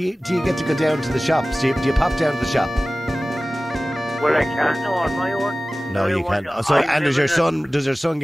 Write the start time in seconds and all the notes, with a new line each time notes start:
0.24 A#2 A#3 F5
0.37 D#5
0.44 D5, concert bass drum, snare
0.66 snare
0.77 A#4, snare
0.88 G#4, snare
0.99 D5, snare
1.04 C5
1.10 A#4, concert bass drum, snare
1.43 C5, snare
1.55 D5
1.73 D5 F5, concert bass drum, snare
2.09 snare
2.31 snare
2.42 concert bass drum, snare
2.75 snare
2.86 F5
3.08 D5, concert bass drum, snare
3.15 C5
3.22 D5
3.30 snare
3.37 F5
3.41 A#4, snare
3.53 snare
3.64 snare
3.70 D5, concert bass drum, snare
3.75 C5
3.93 D5 F5
4.07 snare
4.18 F5
4.40 A#5, concert bass drum, snare
4.73 snare
4.95 snare
5.06 concert bass drum, snare
5.39 snare
5.69 A#5 C6, snare